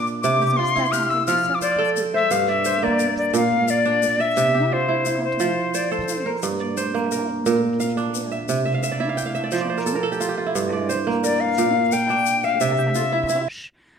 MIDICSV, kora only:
0, 0, Header, 1, 2, 480
1, 0, Start_track
1, 0, Tempo, 343446
1, 340, Time_signature, 12, 3, 24, 8
1, 18849, End_track
2, 0, Start_track
2, 0, Title_t, "Kora"
2, 0, Program_c, 0, 46
2, 0, Note_on_c, 0, 46, 92
2, 0, Note_on_c, 0, 58, 78
2, 0, Note_on_c, 0, 62, 80
2, 0, Note_on_c, 0, 70, 73
2, 0, Note_on_c, 0, 74, 71
2, 0, Note_on_c, 0, 77, 67
2, 336, Note_on_c, 0, 48, 88
2, 409, Note_off_c, 0, 46, 0
2, 581, Note_on_c, 0, 67, 60
2, 677, Note_off_c, 0, 70, 0
2, 776, Note_off_c, 0, 77, 0
2, 820, Note_on_c, 0, 65, 67
2, 883, Note_off_c, 0, 58, 0
2, 1057, Note_on_c, 0, 64, 78
2, 1167, Note_off_c, 0, 74, 0
2, 1290, Note_off_c, 0, 67, 0
2, 1295, Note_on_c, 0, 67, 64
2, 1779, Note_off_c, 0, 65, 0
2, 1783, Note_on_c, 0, 53, 77
2, 1784, Note_on_c, 0, 65, 68
2, 1849, Note_off_c, 0, 48, 0
2, 1867, Note_off_c, 0, 64, 0
2, 1966, Note_off_c, 0, 62, 0
2, 2261, Note_on_c, 0, 72, 68
2, 2498, Note_on_c, 0, 69, 79
2, 2501, Note_off_c, 0, 69, 0
2, 2501, Note_on_c, 0, 69, 67
2, 2986, Note_off_c, 0, 72, 0
2, 2991, Note_on_c, 0, 72, 60
2, 3229, Note_on_c, 0, 43, 80
2, 3269, Note_off_c, 0, 67, 0
2, 3289, Note_off_c, 0, 53, 0
2, 3468, Note_on_c, 0, 74, 61
2, 3707, Note_off_c, 0, 72, 0
2, 3713, Note_on_c, 0, 72, 68
2, 3900, Note_off_c, 0, 65, 0
2, 3948, Note_on_c, 0, 58, 74
2, 4032, Note_off_c, 0, 69, 0
2, 4184, Note_on_c, 0, 70, 62
2, 4659, Note_off_c, 0, 70, 0
2, 4661, Note_on_c, 0, 46, 80
2, 4665, Note_on_c, 0, 70, 68
2, 4730, Note_off_c, 0, 43, 0
2, 5017, Note_off_c, 0, 74, 0
2, 5146, Note_on_c, 0, 77, 61
2, 5372, Note_off_c, 0, 72, 0
2, 5387, Note_on_c, 0, 62, 77
2, 5865, Note_on_c, 0, 76, 62
2, 5949, Note_off_c, 0, 77, 0
2, 6106, Note_on_c, 0, 48, 85
2, 6172, Note_off_c, 0, 46, 0
2, 6351, Note_on_c, 0, 67, 66
2, 6444, Note_off_c, 0, 70, 0
2, 6590, Note_on_c, 0, 65, 61
2, 6644, Note_off_c, 0, 58, 0
2, 6674, Note_off_c, 0, 76, 0
2, 6826, Note_on_c, 0, 64, 78
2, 7064, Note_off_c, 0, 64, 0
2, 7069, Note_on_c, 0, 64, 59
2, 7542, Note_off_c, 0, 65, 0
2, 7544, Note_on_c, 0, 53, 75
2, 7548, Note_on_c, 0, 65, 66
2, 7613, Note_off_c, 0, 48, 0
2, 7734, Note_off_c, 0, 62, 0
2, 8028, Note_on_c, 0, 72, 63
2, 8268, Note_on_c, 0, 69, 84
2, 8325, Note_off_c, 0, 67, 0
2, 8747, Note_on_c, 0, 70, 65
2, 8830, Note_off_c, 0, 69, 0
2, 8987, Note_on_c, 0, 43, 82
2, 9054, Note_off_c, 0, 53, 0
2, 9226, Note_on_c, 0, 74, 63
2, 9259, Note_off_c, 0, 64, 0
2, 9460, Note_off_c, 0, 72, 0
2, 9465, Note_on_c, 0, 72, 69
2, 9663, Note_off_c, 0, 65, 0
2, 9705, Note_on_c, 0, 58, 74
2, 9941, Note_off_c, 0, 70, 0
2, 9947, Note_on_c, 0, 70, 61
2, 10422, Note_off_c, 0, 70, 0
2, 10427, Note_on_c, 0, 70, 68
2, 10428, Note_on_c, 0, 46, 87
2, 10494, Note_off_c, 0, 43, 0
2, 10774, Note_off_c, 0, 74, 0
2, 10901, Note_on_c, 0, 77, 71
2, 11125, Note_off_c, 0, 72, 0
2, 11140, Note_on_c, 0, 62, 80
2, 11621, Note_on_c, 0, 76, 64
2, 11705, Note_off_c, 0, 77, 0
2, 11864, Note_on_c, 0, 48, 79
2, 11934, Note_off_c, 0, 46, 0
2, 12089, Note_off_c, 0, 76, 0
2, 12095, Note_on_c, 0, 76, 68
2, 12206, Note_off_c, 0, 70, 0
2, 12219, Note_on_c, 0, 77, 70
2, 12338, Note_off_c, 0, 76, 0
2, 12344, Note_on_c, 0, 76, 69
2, 12401, Note_off_c, 0, 58, 0
2, 12460, Note_on_c, 0, 74, 68
2, 12577, Note_off_c, 0, 76, 0
2, 12578, Note_on_c, 0, 64, 70
2, 12583, Note_on_c, 0, 76, 67
2, 12662, Note_off_c, 0, 77, 0
2, 12704, Note_on_c, 0, 77, 70
2, 12818, Note_on_c, 0, 79, 67
2, 12934, Note_off_c, 0, 77, 0
2, 12940, Note_on_c, 0, 77, 63
2, 13023, Note_off_c, 0, 76, 0
2, 13063, Note_on_c, 0, 76, 70
2, 13183, Note_off_c, 0, 74, 0
2, 13189, Note_on_c, 0, 74, 69
2, 13302, Note_on_c, 0, 53, 75
2, 13309, Note_on_c, 0, 72, 70
2, 13374, Note_off_c, 0, 48, 0
2, 13386, Note_off_c, 0, 64, 0
2, 13386, Note_off_c, 0, 76, 0
2, 13422, Note_off_c, 0, 74, 0
2, 13428, Note_on_c, 0, 74, 70
2, 13488, Note_off_c, 0, 62, 0
2, 13545, Note_off_c, 0, 72, 0
2, 13550, Note_on_c, 0, 72, 64
2, 13663, Note_on_c, 0, 70, 72
2, 13783, Note_on_c, 0, 69, 67
2, 13904, Note_off_c, 0, 70, 0
2, 13909, Note_on_c, 0, 70, 68
2, 14014, Note_off_c, 0, 69, 0
2, 14019, Note_on_c, 0, 69, 78
2, 14022, Note_off_c, 0, 69, 0
2, 14022, Note_on_c, 0, 69, 65
2, 14120, Note_off_c, 0, 79, 0
2, 14142, Note_on_c, 0, 67, 66
2, 14262, Note_on_c, 0, 65, 67
2, 14335, Note_off_c, 0, 77, 0
2, 14372, Note_off_c, 0, 67, 0
2, 14378, Note_on_c, 0, 67, 69
2, 14495, Note_off_c, 0, 65, 0
2, 14501, Note_on_c, 0, 65, 62
2, 14625, Note_on_c, 0, 64, 65
2, 14749, Note_on_c, 0, 43, 78
2, 14814, Note_off_c, 0, 53, 0
2, 14976, Note_off_c, 0, 74, 0
2, 14991, Note_on_c, 0, 74, 63
2, 15210, Note_off_c, 0, 72, 0
2, 15222, Note_on_c, 0, 72, 67
2, 15468, Note_on_c, 0, 58, 79
2, 15552, Note_off_c, 0, 69, 0
2, 15688, Note_off_c, 0, 70, 0
2, 15704, Note_on_c, 0, 70, 65
2, 16182, Note_off_c, 0, 70, 0
2, 16186, Note_on_c, 0, 46, 82
2, 16187, Note_on_c, 0, 70, 67
2, 16255, Note_off_c, 0, 43, 0
2, 16352, Note_off_c, 0, 67, 0
2, 16539, Note_off_c, 0, 74, 0
2, 16616, Note_off_c, 0, 65, 0
2, 16671, Note_on_c, 0, 77, 67
2, 16754, Note_off_c, 0, 64, 0
2, 16882, Note_off_c, 0, 72, 0
2, 16907, Note_on_c, 0, 62, 80
2, 17386, Note_on_c, 0, 76, 62
2, 17470, Note_off_c, 0, 77, 0
2, 17621, Note_on_c, 0, 48, 78
2, 17695, Note_off_c, 0, 46, 0
2, 17869, Note_on_c, 0, 67, 60
2, 17966, Note_off_c, 0, 70, 0
2, 18102, Note_on_c, 0, 65, 64
2, 18164, Note_off_c, 0, 58, 0
2, 18186, Note_off_c, 0, 76, 0
2, 18341, Note_on_c, 0, 64, 74
2, 18575, Note_off_c, 0, 64, 0
2, 18581, Note_on_c, 0, 64, 64
2, 18849, Note_off_c, 0, 48, 0
2, 18849, Note_off_c, 0, 62, 0
2, 18849, Note_off_c, 0, 64, 0
2, 18849, Note_off_c, 0, 65, 0
2, 18849, Note_off_c, 0, 67, 0
2, 18849, End_track
0, 0, End_of_file